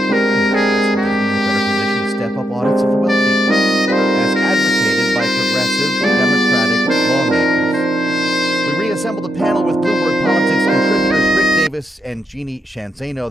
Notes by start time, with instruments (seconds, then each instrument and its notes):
Already playing: tine electric piano G3 C4 D#4 F4 A#4, muted trumpet C5
0.09 tine electric piano G#3 C4 D4 G4 A#4, muted trumpet A#4
0.51 tine electric piano G#3 C4 D4 A#4 G5, muted trumpet G#4
0.97 muted trumpet G4
2.62 tine electric piano G#3 C4 D4 G4 C5
3.08 muted trumpet D5
3.47 tine electric piano G3 C4 D#4 F4 A#4, muted trumpet D#5
3.88 tine electric piano G3 C4 D#4 F4, muted trumpet B4
3.92 tine electric piano A4, muted trumpet C5
3.98 tine electric piano A#4
4.35 muted trumpet A#4
5.20 muted trumpet C5
6.01 tine electric piano G3 G#3 D4 F4 G#4, muted trumpet D5
6.08 tine electric piano B3
6.85 tine electric piano F3 C4 D4 D#4 A#4, muted trumpet C5
7.28 tine electric piano F3 C4 D4 D#4 A#4, muted trumpet A#4
7.74 muted trumpet C5
9.39 tine electric piano F3 C4 D4 D#4 F4
9.84 muted trumpet C5
10.24 tine electric piano G3 C4 D#4 F4 A#4, muted trumpet A#4
10.66 tine electric piano G3 C4 D#4 F4 A#4, muted trumpet C5
11.11 muted trumpet D#5